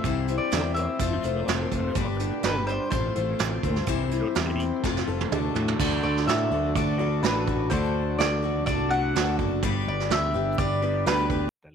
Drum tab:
CC |----------------|----------------|----------------|x---------------|
HH |x-x-x-x-x-x-x-x-|x-x-x-x-x-x-x-x-|x-x-x-x---------|----x---x---x---|
SD |----o-------o---|----o-------o--o|----o---oo------|---oo-------o---|
T1 |----------------|----------------|-----------o----|----------------|
T2 |----------------|----------------|------------o---|----------------|
FT |----------------|----------------|--------------oo|----------------|
BD |o-------o-----o-|o-------o-----o-|o-------o-------|o-------o-----o-|

CC |----------------|----------------|
HH |x---x---x---x---|x---x---x---x---|
SD |----o-------o---|---oo-------o---|
T1 |----------------|----------------|
T2 |----------------|----------------|
FT |----------------|----------------|
BD |o-------o-----o-|o-------o-----o-|